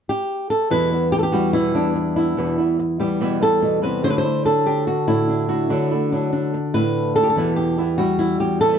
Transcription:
0.09 G4
0.50 A4
0.70 E2 B2 E3 G3 B3 E4 B4
0.91 E3 G3 B3 E4
1.12 G4, muted nylon-string guitar stroke
1.19 A4
1.23 G4
1.32 E3 G3 B3 E4 F#4
1.53 E2 B2 E3 G3 B3 E4
1.75 E2 E3 G3 B3 D4 E4
1.95 muted nylon-string guitar stroke
2.16 E3 G3 B3 E4
2.37 E2 B2 E3 G3 B3 E4
2.58 E3 G3 B3 E4
2.79 muted nylon-string guitar stroke
2.99 E3 G3 B3 E4 G4
3.20 E2 B2 E3 G3 B3 E4
3.41 E2 E3 G3 B3 E4 A4
3.62 B2, muted nylon-string guitar stroke
3.82 C3 E3 G3 B3 E4 B4
4.03 D3 F#3 A3 D4 E4 C5
4.10 B4
4.18 C5
4.24 A3 D4 E4
4.45 F#3 A3 D4 E4 A4
4.66 D4 G4
4.87 F#4, muted nylon-string guitar stroke
5.08 A2 A3 D4 E4
5.29 D4
5.49 A3 D4 E4 F#4
5.69 D3 F#3 A3 D4 E4
5.91 A3 D4 E4
6.12 F#3 A3 D4 E4
6.33 D4
6.53 muted nylon-string guitar stroke
6.74 A2 A3 D4 E4 B4
7.15 A3 D4 E4 A4
7.23 G4
7.29 A4
7.36 E2 B2 E3 G3 B3 E4
7.56 G4
7.78 E3 G3 B3 E4
7.98 E3 G3 B3 E4 F#4
8.19 E4, muted nylon-string guitar stroke
8.40 E2 G4
8.61 E3 G3 B3 E4 A4
8.68 B2 E3 G3 B3 E4
8.72 B2 E3 G3 B3 E4

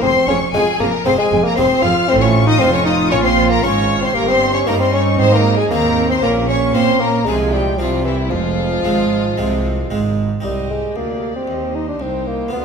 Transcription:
0.01 F1 F2 C4 G#4 C5 C6
0.28 F1 F2 C#4 G#4 C#5 C#6
0.54 F1 F2 G#3 C4 F4 G#4 G#5
0.80 F1 F2 A#3 G#4 A#4 A#5
1.05 F1 F2 C4 F4 G#4 C5 C6
1.18 G#3 G#4 G#5
1.31 F1 F2 G#4
1.44 A#3 A#4 A#5
1.57 F1 F2 C4 F4 G#4 C5 C6
1.83 F1 F2 F4 G#4 F5 F6
2.09 A1 A2 C4 F4 C5 C6
2.21 C#4 C#5 C#6
2.47 D#4 D#5 D#6
2.59 F1 F2 C4 D#4 F4 C5 C6
2.73 C#4 C#5 C#6
2.85 D#4 D#5 D#6
3.11 A#1 A#2 C#4 C#5 C#6
3.24 C4 C5 C6
3.50 A#3 A#4 A#5
3.62 G#1 G#2 C#4 F4 A#4 C#5 C#6
4.02 C4 C5 C6
4.14 G1 G2 A#3 G4 A#4 A#5
4.28 C4 C5 C6
4.54 C#4 C#5 C#6
4.67 G2 G3 A#3 C#4 D#4 A#4 A#5
4.80 C4 C5 C6
4.93 C#4 C#5 C#6
5.18 G#1 G#2 C4 C5 C6
5.32 A#3 A#4 A#5
5.57 G#3 G#4 G#5
5.70 D#2 A#3 C4 D#4 G#4 A#4 A#5
6.09 C4 C5 C6
6.22 A#1 A#2 A#3 C#4 A#4 A#5
6.48 C#4 C#5 C#6
6.75 A#2 A#3 C4 C#4 F4 C5 C6
6.99 A#3 A#4 A#5
7.26 C2 C3 F3 G#3 C4 F4 G#4 G#5
7.52 G3 G4 G5
7.78 C2 C3 F3 G3 C4 F4 G4 F5
8.04 E3 E4 E5
8.30 F1 F2 F3 G#3 F4 F5
8.84 G#1 G#2 G#3 C4 F4
9.38 C2 C3 G#3 C4 F4
9.90 G#1 G#2 G#3 C4 F4
10.40 C2 G3 C4 D#4 G4 D#5 G5
10.70 G#3
10.95 D2 A#3 D5 F5
11.36 C4
11.47 D#2 C5 D#5
11.75 D#4
11.88 D4
11.99 C2 C4 D#4 G5
12.27 A#3
12.48 D2 B3 F4 D5 F5
12.53 B3

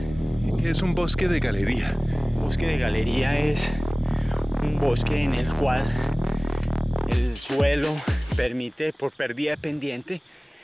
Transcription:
Already playing: D#1
7.12 kick, snare, closed hi-hat
7.26 closed hi-hat
7.36 open hi-hat
7.50 snare, closed hi-hat
7.60 kick, closed hi-hat
7.74 closed hi-hat
7.84 snare, open hi-hat
7.98 closed hi-hat
8.08 kick, snare, closed hi-hat
8.22 closed hi-hat
8.32 kick, open hi-hat

